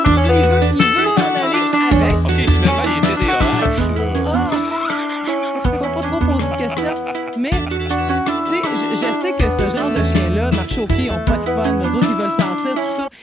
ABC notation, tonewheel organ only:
X:1
M:5/4
L:1/16
Q:1/4=160
K:Emix
V:1 name="Tonewheel organ"
[E,DFA] z [E,DFA] [E,DFA] z [E,DFA]2 z [E,DFB] z [E,DFA] z [E,DFA]4- [E,DFA] z3 | z4 [E,DFA]4- [E,DFA] z3 [E,DFB] z [E,DFA] z [E,DFG]3 z | z16 z4 | z16 z4 |
[E,DFA] z [E,DFA] [E,DFA] z [E,DFB]2 z [E,DFA] z [E,DFA] z [E,DFG]4- [E,DFG] z3 | z4 [E,DFB]4- [E,DFB] z3 [E,DFA] z [E,DFA] z [E,DFA]3 z | z16 z4 |]